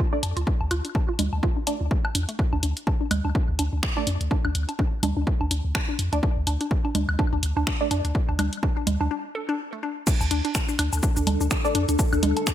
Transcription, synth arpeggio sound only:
0.13 D4
0.37 F4
0.47 D4
0.71 F4
0.85 D4
1.09 F4
1.19 D4
1.43 F4
1.57 D4
1.81 D4
1.91 A3
2.15 D4
2.29 A3
2.53 D4
2.63 D4
2.87 D4
3.01 D4
3.25 D4
3.35 D4
3.59 D4
3.73 D4
3.97 D4
4.07 D4
4.31 D4
4.45 D4
4.69 D4
4.79 D4
5.03 D4
5.17 D4
5.41 D4
5.51 D4
5.75 D4
5.89 D4
6.13 D4
6.23 D4
6.47 D4
6.61 D4
6.85 D4
6.95 D4
7.19 D4
7.33 D4
7.57 D4
7.67 D4
7.91 D4
8.05 D4
8.29 D4
8.39 D4
8.63 D4
8.77 D4
9.01 D4
9.11 D4
9.35 A4
9.49 D4
9.73 A3
9.83 D4
10.07 D4
10.31 D4
10.45 D4
10.69 D4
10.79 D4
11.03 D4
11.17 D4
11.41 D4
11.51 D4
11.75 D4
11.89 D4
12.13 D4
12.23 D4
12.47 D4

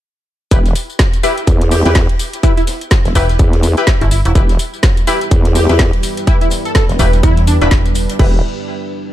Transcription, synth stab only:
0.51 E4 G4 B4
1.23 E4 G4 B4
1.85 E4 G4 B4
2.43 E4 G4 B4
3.15 E4 G4 B4
3.77 E4 G4 B4
4.35 E4 G4 B4
5.07 E4 G4 B4
5.69 E4 G4 B4
6.27 E4 G4 B4
6.99 E4 G4 B4
7.61 E4 G4 B4
8.20 E4 G4 B4

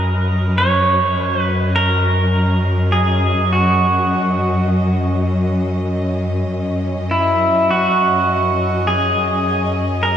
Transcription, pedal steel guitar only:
Already playing: A#4
0.58 C#5
1.42 B4
1.76 A#4
2.92 G#4
3.53 F#4
7.11 E4
7.71 F#4
8.87 G#4
10.03 A#4

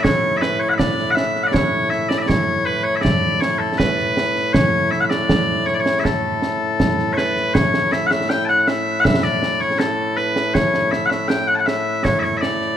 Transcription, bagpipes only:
Already playing: A2 A3 E4
0.03 C#5
0.37 E5
0.41 B4
0.59 C#5
0.69 F#5
0.73 E5
0.78 D5
1.11 F#5
1.15 E5
1.43 D5 F#5
1.53 C#5
1.90 E5
2.09 D5
2.18 D5 E5
2.28 C#5
2.65 B4
2.83 C#5
2.96 E5
3.01 D5
3.40 C#5
3.59 A4
3.78 B4
4.53 C#5
4.91 E5
5.00 F#5
5.04 E5
5.10 D5
5.66 C#5
5.74 D5
5.80 C#5
5.99 E5
6.04 A4
7.13 C#5
7.17 B4
7.54 C#5
7.92 E5
8.06 F#5
8.11 E5
8.29 G5
8.45 F#5 A5
8.60 F#5
8.67 E5
9.00 F#5
9.04 E5
9.23 D5
9.60 C#5
9.79 A4
10.17 B4
10.54 C#5
10.91 E5
11.06 E5 F#5
11.28 G5
11.47 F#5
11.55 A5
11.59 F#5
11.66 E5
12.04 C#5
12.19 C#5 E5
12.37 E5
12.41 D5

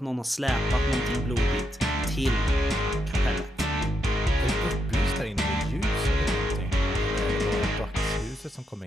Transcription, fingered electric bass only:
0.48 G#1
0.70 C#2
0.92 G#1
1.14 G#1
1.37 F#1
1.81 D2
2.03 G#1
2.25 G#1
2.48 C#2
2.69 G#1
2.92 G#1
3.15 F#1
3.36 muted fingered electric bass stroke
3.59 D2
3.81 G#1
4.04 G#1
4.26 C#2
4.48 G#1
4.70 G#1
4.93 F#1
5.15 muted fingered electric bass stroke
5.37 D2
5.60 G#1
5.83 G#1
6.05 C#2
6.28 G#1
6.50 G#1
6.72 F#1
6.95 G#1
7.63 G#1
7.96 G#1

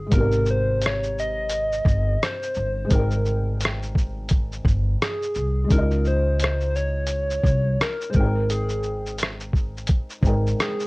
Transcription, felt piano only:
0.07 G#3 B3
0.14 C3 D#4 G4
0.20 A#4
2.85 G#3 C4
2.92 D#4 G5
2.99 A#4
5.64 G#3 C#4
5.71 D#4 E4
5.78 F4 D#5
8.10 G#3 C4
8.16 D#4 G5
8.23 A#4
10.22 G#3 C4 D#4
10.27 A#4 G5

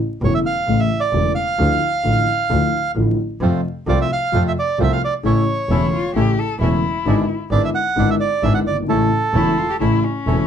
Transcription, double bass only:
0.22 E1
0.67 A1
1.13 E1
1.59 D2
2.04 A1
2.50 D2
2.95 A1
3.41 F2
3.87 C2
4.33 F2
4.79 C2
5.24 A1
5.69 E1
6.15 A1
6.60 E1
7.06 G#1
7.51 G#1
7.97 G#1
8.43 G#1
8.66 G1
8.89 A1
9.34 E1
9.81 A1
10.27 E1

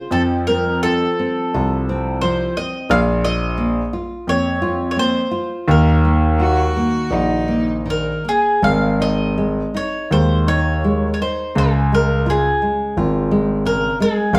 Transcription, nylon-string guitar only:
0.11 F3
0.48 C4
0.84 F4
1.19 C4
1.54 F4
1.89 C4
2.23 F3
2.57 C4
2.89 A#3
3.24 F4
3.58 A#3
3.93 F4
4.28 A#3
4.62 F4
4.96 A#3
5.31 F4
5.68 D#3
6.05 A#3
6.40 F#4
6.77 A#3
7.12 F#4
7.48 A#3
7.86 D#3
8.25 A#3
8.63 G#3
9.00 D#4
9.38 G#3
9.74 D#4
10.11 G#3
10.47 D#4
10.84 G#3
11.21 D#4
11.55 C#3
11.92 G#3
12.26 F4
12.62 G#3
12.97 F4
13.31 G#3
13.65 C#3
14.00 G#3
14.33 G#3

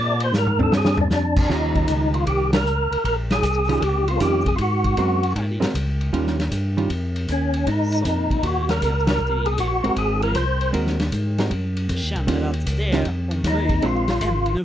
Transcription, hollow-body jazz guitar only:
0.59 C4 D4
1.50 D#3 G3 C#4 F4
3.69 D#3 G3 C#4 F4
4.21 D#3 G3 C#4 F4
4.98 G#3 C4 F#4 A#4
5.60 G#3 C4 F#4 A#4
6.13 D#3 G3 C#4 F4
6.77 D#3 G3 C#4 F4
9.84 G#3 C4 F#4 A#4
10.73 G#3 C4 F#4 A#4
11.38 G#3 C4 F#4 A#4
12.27 D#3 G3 C#4 F4
12.93 D#3 G3 C#4 F4
13.83 G#3 C4 D4

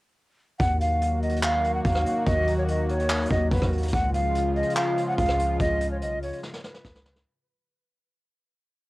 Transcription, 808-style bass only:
0.60 D#2
1.85 D#2
2.27 D#2
3.31 D#2
3.52 D#2
3.62 D#2
3.93 C#2
5.18 C#2
5.60 C#2
6.01 B1
6.17 C#2
6.85 C#2

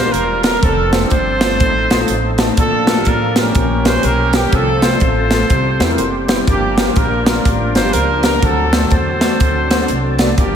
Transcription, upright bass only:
Already playing: A#1
0.14 E1
0.63 F1
1.11 G1
1.60 A1
1.91 A#1
2.09 A1
2.57 A#1
3.06 A1
3.55 A#1
4.04 B1
4.53 C2
5.02 A1
5.50 C2
5.80 E2
5.98 F#1
6.47 G1
6.97 A#1
7.45 A1
7.75 G1
7.94 C#2
8.42 D2
8.92 E2
9.40 D2
9.90 C2
10.38 G1

